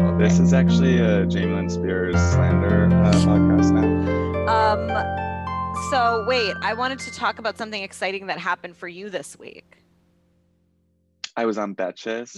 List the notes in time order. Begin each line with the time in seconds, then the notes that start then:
Already playing: F2 A#3 A4 D5 F5 G5
0.00 F3
0.68 A#3
1.42 A4
2.13 F2 F5
2.31 C3
2.50 F3
2.69 A3
2.90 C4
3.12 D4
3.35 F4
3.58 G4
3.82 A4
4.07 C5
4.34 D5
4.60 F5
4.89 G5
5.17 A5
5.47 C6
5.76 D6
6.05 F6
6.37 G6
6.67 A6
6.99 C7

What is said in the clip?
Okay. This is actually a Jamie Lynn Spears slander uh, podcast now. Um. So wait, I wanted to talk about something exciting that happened for you this week. I was on Betches.